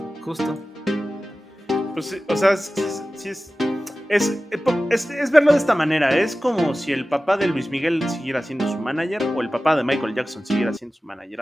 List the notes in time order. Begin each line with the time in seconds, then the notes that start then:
Already playing: G3 A#3 D#4 G4
0.39 G3 A#3 D#4 A#4
0.87 G#3 C4 D#4 G4
1.69 G#3 C4 D#4 G4
2.29 G#3 C4 D#4 G#4
2.77 G#3 C4 D#4 G4
3.60 G#3 C4 D#4 G4
4.20 G#3 C4 D#4 A#4
4.68 F3 A#3 D4 F4
5.50 F3 A#3 D4 F4
6.10 F3 A#3 D4 F4
6.58 F3 A#3 D4 F4
7.41 F3 A#3 D4 F4
8.01 F3 A#3 D4 F4
8.60 G#3 C4 D#4 G4
9.20 G#3 C4 D#4 G4
9.91 G#3 C4 D#4 G4
10.50 G#3 C4 D#4 G4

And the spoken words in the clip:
justo. Pues sí, o sea, sí, sí es, es, es, es verlo de esta manera. Es como si el papá de Luis Miguel siguiera siendo su manager o el papá de Michael Jackson siguiera siendo su manager.